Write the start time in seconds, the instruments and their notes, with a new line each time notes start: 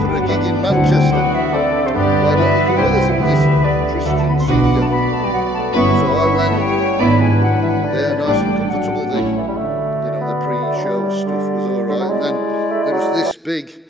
Already playing: bassoon B3, clarinet D4, violin section D4
0.07 french horn section G3, flute G5
0.19 french horn section F#3, flute F#5
0.27 french horn section E3, clarinet B3, viola section D4 B4, bassoon D4, violin section B4, flute E5
0.60 french horn section D3, flute D5
0.69 double bass section D2, cello section D2, timpani D3, french horn section F#3, bassoon C4, clarinet E4, flute F#5
0.91 french horn section G3, flute G5
1.11 french horn section F#3, bassoon B3, viola section D4 A4, clarinet D4, violin section F#4 C5, flute F#5
1.34 french horn section E3, flute E5
1.52 french horn section D3, bassoon A3, clarinet C4, viola section D4 A4, violin section A4 C5, flute D5
1.85 french horn section C3, flute C5
1.93 double bass section G1, cello section G2, french horn section D3, bassoon B3, clarinet D4, violin section G4, flute D5
2.34 french horn section E3, viola section D4 G4, violin section B4, flute E5
2.67 french horn section F#3, flute F#5
2.76 double bass section C2, cello section C3, french horn section G3, bassoon C4, clarinet E4, viola section E4 G4, violin section C5, flute G5
3.09 french horn section E3, flute E5
3.18 double bass section D2, cello section D3, timpani D3, french horn section E3, bassoon B3, clarinet G4, violin section B4, flute E5
3.63 french horn section D3, bassoon B3, viola section D4 G4, clarinet G4, violin section B4, flute D5
4.05 double bass section D2, cello section D3, french horn section F#3, bassoon A3, viola section D4 F#4, clarinet A4, violin section A4, flute F#5
4.18 french horn section A3, flute A5
4.26 french horn section B3, flute B5
4.37 french horn section C4, flute C6
4.47 double bass section B1, cello section B2, bassoon B3, french horn section D4, viola section D4 F#4, clarinet F#4, violin section B4 F#5, flute D6
4.80 french horn section A3, flute A5
4.90 french horn section B3, bassoon B3, clarinet F#4, violin section D5, flute B5
5.10 french horn section A3, flute A5
5.22 french horn section G3, flute G5
5.31 french horn section F#3, bassoon B3, clarinet F#4, flute F#5
5.53 french horn section A3, flute A5
5.73 double bass section G1, cello section G2, viola section B3 E4, bassoon B3, french horn section C#4, clarinet E4, violin section B4 E5, flute C#6
6.05 french horn section B3, flute B5
6.15 french horn section C#4, violin section E5, flute C#6
6.36 french horn section B3, flute B5
6.48 french horn section A3, flute A5
6.58 french horn section G3, bassoon B3, clarinet E4, violin section C#5, flute G5
6.80 bassoon C#4
6.98 double bass section G#1, cello section G#2, french horn section B3, viola section B3 E4, bassoon D4, clarinet E4, violin section B4 D5, flute B5
7.20 french horn section G#3, flute G#5
7.41 french horn section F#3, flute F#5
7.61 french horn section E3, flute E5
7.82 french horn section D3, bassoon D4, clarinet E4, flute D5
8.14 french horn section C#3, flute C#5
8.25 double bass section A1, cello section A2, french horn section G3, viola section A3 D4, clarinet D4, bassoon D4, violin section A4 D5, flute G5
8.69 french horn section F#3, bassoon D4, clarinet D4, flute F#5
9.13 double bass section A1, cello section A2, viola section A3 E4, bassoon C#4, clarinet E4, violin section C#5
9.37 bassoon E3
9.48 bassoon G3
9.57 french horn section D3, bassoon A3, clarinet F#4, flute D5
10.21 bassoon B3
10.63 bassoon A3
10.75 bassoon F#3
10.84 french horn section G3, bassoon G3, clarinet G4
11.26 bassoon D3
11.89 bassoon D3
12.00 bassoon F#3
12.08 french horn section G#3, bassoon G#3, clarinet E4, flute D5
12.72 bassoon A3
12.83 bassoon G#3
12.92 bassoon F#3
13.26 bassoon E3